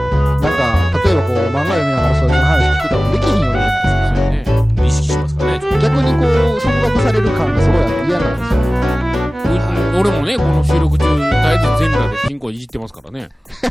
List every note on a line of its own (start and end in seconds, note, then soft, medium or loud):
0.00 0.31 B4 medium
0.12 0.37 C#2 medium
0.12 0.31 C#3 medium
0.12 0.31 G#3 medium
0.12 0.31 B3 medium
0.12 0.32 F4 medium
0.12 0.32 G#4 medium
0.42 0.69 D#2 medium
0.42 0.53 C#3 medium
0.42 0.53 G#3 medium
0.42 0.53 B3 medium
0.42 0.54 F4 loud
0.42 0.54 G#4 medium
0.42 0.90 C#5 loud
0.73 1.00 F2 medium
0.73 0.84 C#3 medium
0.73 0.85 G#3 medium
0.73 0.85 B3 medium
0.73 0.85 F4 loud
0.73 0.85 G#4 medium
0.94 1.08 B4 loud
1.05 1.79 F#2 medium
1.05 1.24 C#3 medium
1.05 1.25 E3 medium
1.05 1.25 F#3 medium
1.05 1.25 A3 medium
1.05 1.25 C#4 medium
1.05 1.25 E4 medium
1.05 1.25 F#4 medium
1.05 1.25 A4 medium
1.05 1.59 A4 medium
1.35 1.46 C#3 medium
1.35 1.46 E3 medium
1.35 1.46 F#3 medium
1.35 1.46 A3 medium
1.35 1.47 C#4 loud
1.35 1.47 E4 medium
1.35 1.47 F#4 medium
1.35 1.47 A4 medium
1.57 1.72 C#5 medium
1.66 1.77 C#3 medium
1.66 1.78 E3 medium
1.66 1.77 F#3 medium
1.66 1.78 A3 medium
1.66 1.78 C#4 medium
1.66 1.78 E4 medium
1.66 1.78 F#4 medium
1.66 1.78 A4 medium
1.71 2.18 E5 medium
1.97 2.72 D2 medium
1.97 2.18 D3 medium
1.97 2.18 A3 medium
1.97 2.18 C4 medium
1.97 2.18 F#4 medium
1.97 2.18 A4 medium
2.28 2.39 D3 medium
2.28 2.39 A3 medium
2.28 2.40 C4 medium
2.28 2.40 F#4 loud
2.28 2.40 A4 loud
2.32 2.81 F#5 loud
2.60 2.71 D3 loud
2.60 2.71 A3 loud
2.60 2.71 C4 medium
2.60 2.71 F#4 medium
2.60 2.71 A4 loud
2.80 2.95 E5 loud
2.91 3.66 G1 medium
2.91 3.11 D3 medium
2.91 3.11 F#3 medium
2.91 3.11 B3 medium
2.91 3.11 D4 medium
2.91 3.11 G4 medium
2.91 3.44 D5 medium
3.21 3.33 D3 medium
3.21 3.33 F#3 medium
3.21 3.33 B3 medium
3.21 3.33 D4 loud
3.21 3.33 G4 loud
3.42 3.56 E5 medium
3.52 3.63 D3 medium
3.52 3.64 F#3 medium
3.52 3.64 B3 medium
3.52 3.64 D4 loud
3.52 3.64 G4 loud
3.52 4.04 F#5 medium
3.83 4.34 F#1 loud
3.83 4.04 C#3 medium
3.83 4.05 E3 medium
3.83 4.03 F#3 medium
3.83 4.04 A#3 medium
3.83 4.05 C#4 medium
3.83 4.04 E4 medium
3.83 4.05 F#4 medium
3.83 4.04 A#4 medium
4.15 4.26 C#3 medium
4.15 4.27 E3 medium
4.15 4.26 F#3 medium
4.15 4.27 A#3 medium
4.15 4.27 C#4 loud
4.15 4.26 E4 medium
4.15 4.27 F#4 loud
4.15 4.27 A#4 loud
4.46 4.71 A1 medium
4.46 4.57 E3 medium
4.46 4.58 G3 medium
4.46 4.58 C#4 loud
4.46 4.58 E4 medium
4.46 4.58 A4 loud
4.77 5.52 D2 medium
4.77 4.98 D3 medium
4.77 4.98 F#3 medium
4.77 4.97 A3 medium
4.77 4.98 B3 medium
4.77 4.97 D4 medium
4.77 4.98 F#4 medium
4.77 4.98 B4 medium
5.09 5.20 D3 medium
5.09 5.20 F#3 medium
5.09 5.20 A3 medium
5.09 5.20 B3 medium
5.09 5.20 D4 medium
5.09 5.20 F#4 medium
5.09 5.20 B4 loud
5.39 5.50 D3 medium
5.39 5.50 F#3 medium
5.39 5.51 A3 medium
5.39 5.51 B3 medium
5.39 5.51 D4 medium
5.39 5.51 F#4 medium
5.39 5.58 F#4 medium
5.39 5.51 B4 medium
5.61 5.76 G4 medium
5.71 6.46 D2 medium
5.71 5.91 D3 medium
5.71 5.91 A3 medium
5.71 5.91 C4 medium
5.71 5.91 F#4 medium
5.71 5.91 A4 medium
5.71 5.94 A4 medium
5.92 6.07 C4 medium
6.02 6.13 D3 medium
6.02 6.13 A3 medium
6.02 6.13 C4 medium
6.02 6.25 E4 medium
6.02 6.13 F#4 loud
6.02 6.14 A4 medium
6.23 6.38 A4 medium
6.33 6.44 D3 medium
6.33 6.44 A3 medium
6.33 6.44 C4 medium
6.33 6.44 F#4 medium
6.33 6.44 A4 medium
6.33 6.58 B4 medium
6.57 6.70 C5 medium
6.64 6.89 G1 medium
6.64 6.84 D3 medium
6.64 6.84 F#3 medium
6.64 6.84 B3 medium
6.64 6.84 D4 medium
6.64 6.84 G4 medium
6.68 6.85 C#5 loud
6.87 7.00 B4 medium
6.95 7.22 A1 medium
6.95 7.06 D3 medium
6.95 7.06 F#3 medium
6.95 7.06 B3 medium
6.95 7.06 D4 loud
6.95 7.07 G4 loud
6.95 7.18 A4 medium
7.16 7.30 G4 medium
7.25 7.53 G1 medium
7.25 7.37 D3 medium
7.25 7.37 F#3 medium
7.25 7.37 B3 medium
7.25 7.37 D4 loud
7.25 7.48 F#4 medium
7.25 7.37 G4 loud
7.47 7.60 D4 medium
7.56 7.82 F#1 medium
7.56 7.77 C#3 medium
7.56 7.77 E3 medium
7.56 7.77 F#3 medium
7.56 7.77 A#3 medium
7.56 7.77 C#4 medium
7.56 7.78 E4 medium
7.56 8.10 E4 medium
7.56 7.77 F#4 medium
7.56 7.78 A#4 medium
7.87 8.15 G1 medium
7.87 7.99 C#3 medium
7.87 7.99 E3 medium
7.87 7.99 F#3 medium
7.87 7.99 A#3 medium
7.87 8.00 C#4 medium
7.87 7.99 E4 loud
7.87 8.00 F#4 loud
7.87 7.99 A#4 medium
8.09 8.23 D4 medium
8.19 8.46 A#1 medium
8.19 8.30 C#3 medium
8.19 8.30 E3 medium
8.19 8.30 F#3 medium
8.19 8.30 A#3 medium
8.19 8.31 C#4 loud
8.19 8.38 C#4 medium
8.19 8.31 E4 medium
8.19 8.31 F#4 medium
8.19 8.31 A#4 loud
8.39 8.54 A#3 medium
8.50 9.25 B1 medium
8.50 8.70 B2 medium
8.50 8.71 F#3 medium
8.50 8.71 A3 medium
8.50 8.69 A3 medium
8.50 8.71 D4 medium
8.50 8.71 F#4 medium
8.50 8.71 B4 medium
8.70 8.84 B3 medium
8.82 8.93 B2 medium
8.82 8.93 F#3 medium
8.82 8.93 A3 medium
8.82 9.02 C#4 medium
8.82 8.93 D4 medium
8.82 8.93 F#4 medium
8.82 8.93 B4 medium
9.01 9.15 E4 loud
9.13 9.24 B2 loud
9.13 9.24 F#3 loud
9.13 9.24 A3 medium
9.13 9.32 D4 medium
9.13 9.24 D4 loud
9.13 9.24 F#4 medium
9.13 9.24 B4 medium
9.33 9.47 B3 medium
9.44 10.19 A1 loud
9.44 9.64 E3 medium
9.44 9.64 G3 medium
9.44 9.64 C#4 medium
9.44 10.39 C#4 medium
9.44 9.64 E4 medium
9.44 9.65 A4 medium
9.74 9.86 E3 medium
9.74 9.86 G3 medium
9.74 9.86 C#4 medium
9.74 9.86 E4 loud
9.74 9.86 A4 loud
10.06 10.17 E3 medium
10.06 10.17 G3 loud
10.06 10.17 C#4 loud
10.06 10.17 E4 medium
10.06 10.18 A4 medium
10.38 11.13 D2 medium
10.38 10.57 D3 medium
10.38 10.58 F#3 medium
10.38 10.58 A3 medium
10.38 10.58 B3 medium
10.38 10.58 D4 medium
10.38 10.58 F#4 medium
10.38 10.58 B4 medium
10.69 10.79 D3 medium
10.69 10.79 F#3 medium
10.69 10.80 A3 loud
10.69 10.80 B3 loud
10.69 10.80 D4 medium
10.69 10.80 F#4 medium
10.69 10.80 B4 loud
11.00 11.10 D3 medium
11.00 11.11 F#3 medium
11.00 11.11 A3 medium
11.00 11.11 B3 loud
11.00 11.11 D4 medium
11.00 11.11 F#4 loud
11.00 11.11 B4 loud
11.00 11.18 D5 loud
11.19 11.33 E5 loud
11.30 12.06 A1 medium
11.30 11.50 D3 medium
11.30 11.51 F#3 medium
11.30 11.51 A3 medium
11.30 11.51 B3 medium
11.30 11.51 D4 medium
11.30 11.51 F#4 medium
11.30 11.51 B4 medium
11.30 11.53 F#5 loud
11.51 11.66 E5 loud
11.62 11.73 D3 medium
11.62 11.73 F#3 loud
11.62 11.73 A3 loud
11.62 11.73 B3 loud
11.62 11.73 D4 loud
11.62 11.74 F#4 loud
11.62 11.74 B4 loud
11.62 11.84 D5 medium
11.83 11.96 C#5 medium
11.92 12.04 D3 medium
11.92 12.04 F#3 loud
11.92 12.04 A3 loud
11.92 12.04 B3 medium
11.92 12.04 D4 loud
11.92 12.04 F#4 loud
11.92 12.04 B4 loud
11.92 12.12 B4 medium
12.13 12.27 C#5 loud
12.23 12.28 B1 medium
12.23 12.28 B2 medium
12.23 12.28 F#3 medium
12.23 12.28 A3 medium
12.23 12.28 D4 medium
12.23 12.28 F#4 medium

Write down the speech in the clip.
なんか、例えばこう、漫画読みながらそいつの話聞くとかもできひんわけじゃないですかそう。やね。もう意識しますからね、ちょっとね。逆にこう、束縛される感がすごいあって嫌なんですよね。うはい俺もね、この収録中、絶えず全裸でチンコいじってますからね。